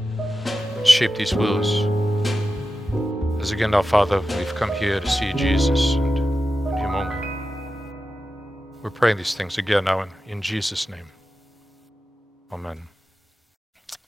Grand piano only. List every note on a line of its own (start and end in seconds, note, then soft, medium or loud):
0.00 1.30 F#3 soft
0.00 1.31 A3 soft
0.00 1.34 B3 soft
0.00 1.35 E4 soft
0.00 1.35 G#4 soft
0.19 0.63 D#5 soft
0.47 1.02 C#5 soft
0.76 1.21 B4 soft
1.05 1.51 A4 soft
1.31 5.42 F#3 soft
1.31 5.43 A3 soft
1.31 2.91 C4 soft
1.36 2.91 D#4 soft
1.36 5.44 G#4 medium
2.92 5.43 C4 soft
2.92 5.44 D#4 soft
2.92 5.44 F#4 soft
2.92 3.94 A4 soft
3.95 4.51 A4 soft
4.31 5.03 C5 soft
4.69 5.28 D#5 soft
5.07 5.68 F#5 soft
5.34 9.32 C#3 soft
5.40 9.38 C#4 soft
5.46 9.44 D#4 soft
5.53 9.51 E4 soft
5.58 9.56 B4 medium
6.65 10.60 D#5 soft
6.72 10.67 F#5 soft
6.81 10.75 B5 soft
6.89 10.84 D#6 soft
7.00 10.94 F#6 soft
7.11 11.05 B6 soft
7.23 11.17 D#7 soft